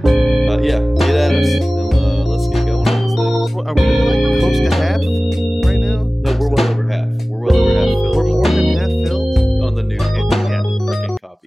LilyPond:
<<
  \new Staff \with { instrumentName = "Tine electric piano" } { \time 12/8 \key bes \dorian \tempo 4. = 64 <d' aes' c''>1. | <d' aes' c''>1. | <ges' bes' c''>1. | }
  \new Staff \with { instrumentName = "Tonewheel organ" } { \time 12/8 \key bes \dorian r4. <fes' f'>8 des'8 f'8 des'8 f'4 g'8 <f' bes'>8 r8 | bes'8 <g' aes'>8 ges'8 <c' des'>8 <a bes>8 bes4 r2 r8 | bes'8 <g' aes'>8 ges'8 <d' ees'>8 <a bes>8 c'4 r8 <d'' ees''>16 aes'16 ges'16 <d'' ees''>16 aes'16 ges'16 <d'' ees''>16 ges'16 | }
  \new Staff \with { instrumentName = "Tonewheel organ" } { \clef bass \time 12/8 \key bes \dorian <d aes c'>8 r4. <d aes c'>8 r2. r8 | <d aes c'>4. r1 r8 | <ges bes c'>8 r4 <ges bes c'>8 r1 | }
  \new Staff \with { instrumentName = "Fingered electric bass" } { \clef bass \time 12/8 \key bes \dorian bes,,4 bes,,8 f,4. bes,,4 bes,,8 bes,4. | bes,,4 bes,,8 f,4. bes,,4 bes,,8 bes,4. | aes,,4 aes,,8 ees,4. aes,,4 aes,,8 aes,4. | }
  \new DrumStaff \with { instrumentName = "Drums" } \drummode { \time 12/8 <hh bd>4 hh8 <hh sn>4 hh8 <hh bd>4 <hh sn>8 <hh sn>4 hh8 | <hh bd>4 hh8 <hh sn>4 hh8 <hh bd>4 <hh sn>8 <hh sn>4 hh8 | <hh bd>4 hh8 <hh sn>4 hh8 <hh bd>4 <hh sn>8 <hh sn>4 hh8 | }
>>